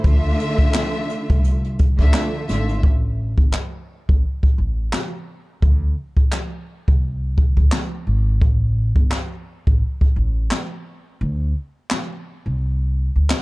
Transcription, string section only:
0.03 1.66 D3 loud
0.03 1.67 A3 loud
0.03 1.67 F4 loud
0.03 1.67 E5 loud
1.98 2.45 D3 loud
1.98 2.45 A3 medium
1.98 2.45 F4 medium
1.98 2.46 E5 loud
2.48 2.81 D3 medium
2.48 2.81 A3 medium
2.48 2.81 F4 medium
2.48 2.82 E5 medium

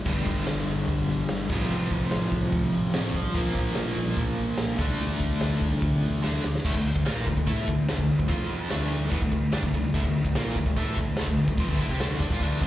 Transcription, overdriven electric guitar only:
0.06 1.49 G2 medium
0.06 1.50 D3 loud
0.06 1.50 G3 loud
1.50 2.92 F2 loud
1.50 2.94 C3 loud
1.50 2.96 F3 loud
2.94 3.13 F2 medium
2.94 3.14 C3 medium
2.94 3.35 F3 medium
3.35 4.78 A#2 medium
3.35 4.79 F3 loud
3.35 4.79 A#3 loud
4.78 6.22 D3 loud
4.78 6.22 A3 medium
4.78 6.23 D4 loud
6.23 6.43 D3 medium
6.23 6.43 A3 medium
6.23 6.44 D4 medium
6.66 6.75 D3 medium
6.66 6.75 A3 medium
6.76 6.92 D3 medium
6.76 6.92 A3 medium
6.95 7.06 D3 medium
6.95 7.05 A3 medium
7.05 7.26 A#3 medium
7.05 7.26 F4 loud
7.05 7.26 A#4 medium
7.27 7.36 D3 medium
7.27 7.37 A3 medium
7.37 7.47 D3 medium
7.37 7.46 A3 medium
7.47 7.67 A3 medium
7.47 7.67 E4 medium
7.47 7.67 A4 medium
7.68 7.84 D3 medium
7.68 7.84 A3 medium
7.89 7.97 D3 loud
7.89 7.98 A3 loud
7.98 8.15 D3 medium
7.98 8.15 A3 medium
8.19 8.28 D3 medium
8.19 8.28 A3 medium
8.29 8.70 F3 medium
8.29 8.70 C4 loud
8.29 8.70 F4 loud
8.70 9.11 D3 medium
8.70 9.11 A3 loud
8.70 9.11 D4 loud
9.11 9.21 E3 medium
9.11 9.22 B3 medium
9.22 9.31 D3 medium
9.22 9.31 A3 medium
9.32 9.49 D3 medium
9.32 9.49 A3 medium
9.52 9.62 G3 medium
9.52 9.63 D4 loud
9.63 9.73 D3 medium
9.63 9.73 A3 medium
9.74 9.90 D3 medium
9.74 9.91 A3 medium
9.94 10.04 D3 loud
9.94 10.04 A3 loud
10.05 10.21 D3 medium
10.05 10.21 A3 medium
10.26 10.36 D3 medium
10.26 10.35 A3 medium
10.35 10.56 A#3 medium
10.35 10.56 F4 medium
10.35 10.56 A#4 medium
10.57 10.66 D3 medium
10.57 10.66 A3 medium
10.67 10.77 D3 medium
10.67 10.75 A3 medium
10.77 10.97 A3 loud
10.77 10.97 E4 medium
10.77 10.97 A4 medium
10.98 11.14 D3 medium
10.98 11.14 A3 medium
11.19 11.28 D3 medium
11.19 11.28 A3 loud
11.29 11.45 D3 medium
11.29 11.46 A3 medium
11.49 11.59 D3 medium
11.49 11.59 A3 medium
11.59 11.68 F3 loud
11.59 11.69 C4 loud
11.69 11.79 D3 medium
11.69 11.78 A3 loud
11.80 11.89 A3 medium
11.80 11.90 E4 medium
11.90 12.00 C4 medium
11.90 12.00 G4 loud
12.00 12.20 D3 medium
12.00 12.20 A3 loud
12.00 12.20 D4 medium
12.21 12.31 G3 medium
12.21 12.31 D4 loud
12.32 12.41 A#3 medium
12.32 12.42 F4 loud
12.42 12.62 D3 loud
12.42 12.62 A3 medium
12.42 12.62 D4 loud
12.62 12.67 F3 medium
12.62 12.67 C4 medium
12.62 12.67 F4 loud

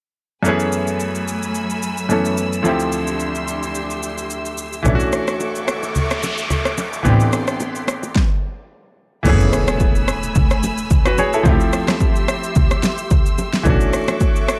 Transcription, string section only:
0.45 2.63 F#3 medium
0.45 2.63 A3 medium
0.45 2.63 G#5 medium
0.45 2.63 B5 medium
0.45 4.81 E6 medium
2.65 4.83 D4 medium
2.65 4.83 G4 medium
2.65 4.83 E5 medium
2.65 4.83 C6 medium
4.85 7.03 A4 medium
4.85 7.03 E5 medium
4.85 7.03 C#6 medium
4.85 8.12 D6 medium
7.06 8.15 A4 medium
7.06 8.15 G5 medium
7.06 8.15 C6 medium
9.26 11.44 A3 medium
9.26 11.44 G#5 medium
9.26 11.44 B5 medium
9.26 11.44 E6 medium
11.46 13.64 G4 medium
11.46 13.64 E5 medium
11.46 13.64 C6 medium
11.46 13.64 E6 medium
13.66 14.59 A4 medium
13.66 14.59 E5 medium
13.66 14.59 C#6 medium
13.66 14.59 D6 medium

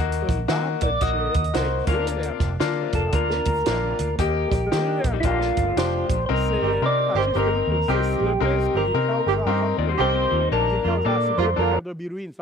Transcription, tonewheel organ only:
0.83 1.03 D5 medium
1.02 1.56 D#5 medium
1.55 1.85 C5 medium
1.89 2.07 A#4 medium
2.95 3.15 A4 medium
3.15 4.16 A#4 loud
4.22 5.02 G4 medium
5.20 5.25 E4 medium
5.26 6.07 F4 medium
5.79 6.25 C5 medium
6.26 6.31 C5 medium
6.33 6.86 A#4 loud
6.86 7.18 D5 loud
7.18 7.37 C5 medium
7.39 7.71 A#4 medium
7.72 7.90 A#4 medium
7.90 8.42 G4 medium
8.43 8.76 G4 medium
8.77 9.77 A#4 medium
10.01 10.49 C5 loud
10.53 11.07 A#4 loud
11.06 11.39 D5 loud
11.38 11.58 C5 medium
11.59 11.80 A#4 medium

